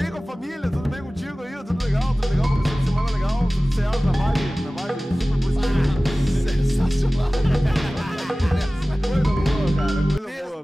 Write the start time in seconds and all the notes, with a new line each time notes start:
Already playing: G4 D5 F5
0.00 high conga
0.64 high conga
0.73 low conga
0.85 low conga
1.16 high conga
1.70 high conga
1.80 F1 C4 F4 G#4, closed hi-hat
2.01 closed hi-hat
2.23 closed hi-hat, low woodblock
2.34 high conga
2.44 F1 C6, closed hi-hat, low conga
2.55 low conga
2.65 F1, snare, closed hi-hat
2.86 closed hi-hat, high conga
2.98 C6
3.08 closed hi-hat
3.29 closed hi-hat
3.41 high conga
3.50 closed hi-hat
3.72 closed hi-hat
3.93 closed hi-hat, low woodblock
4.04 high conga
4.13 F1 G#5, closed hi-hat, low conga
4.26 low conga
4.35 snare, closed hi-hat
4.57 closed hi-hat, high conga
4.78 closed hi-hat
4.89 low woodblock
4.99 closed hi-hat
5.11 high conga
5.20 F1, closed hi-hat
5.42 closed hi-hat
5.63 closed hi-hat, low woodblock
5.74 high conga
5.84 F1, closed hi-hat, low conga
5.96 low conga
6.05 F1, snare, closed hi-hat
6.27 closed hi-hat, high conga
6.48 closed hi-hat
6.69 closed hi-hat
6.81 high conga
6.91 closed hi-hat
7.12 closed hi-hat
7.33 closed hi-hat, low woodblock
7.44 high conga
7.54 F1, closed hi-hat, low conga, low woodblock
7.65 low conga
7.76 snare, closed hi-hat
7.97 closed hi-hat, high conga
8.18 closed hi-hat
8.30 low woodblock
8.39 C2, closed hi-hat
8.51 C2, high conga, low woodblock
8.61 G1 G3 D4 G4, closed hi-hat
8.82 closed hi-hat
9.03 closed hi-hat, low woodblock
9.14 high conga
9.25 G1 C6, closed hi-hat, low conga
9.37 low conga
9.46 G1, snare, closed hi-hat
9.67 closed hi-hat, high conga
9.79 F6
9.88 closed hi-hat
10.10 closed hi-hat